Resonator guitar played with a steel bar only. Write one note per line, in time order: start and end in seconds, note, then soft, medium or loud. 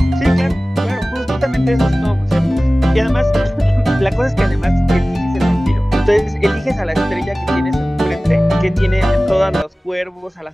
2.50 2.57 A4 medium
2.58 3.11 C5 medium
3.09 3.61 D5 medium
3.61 4.10 E5 medium
4.12 4.48 E5 medium
4.64 4.89 F5 loud
4.90 5.15 G5 loud
5.15 5.34 A5 medium
5.35 5.40 G#5 medium
5.41 5.65 A5 medium
5.66 5.93 B5 medium
5.92 6.18 A5 loud
6.18 6.42 G5 medium
6.45 6.71 E5 medium
6.70 6.94 G5 medium
6.96 7.20 A5 loud
7.21 7.35 G5 medium
7.35 7.74 A5 medium
7.73 8.11 F#5 loud
8.12 8.17 E5 medium
8.24 8.48 D5 medium
8.77 9.01 B4 medium
9.03 9.26 D5 loud
9.28 9.55 E5 loud
9.54 9.62 D5 medium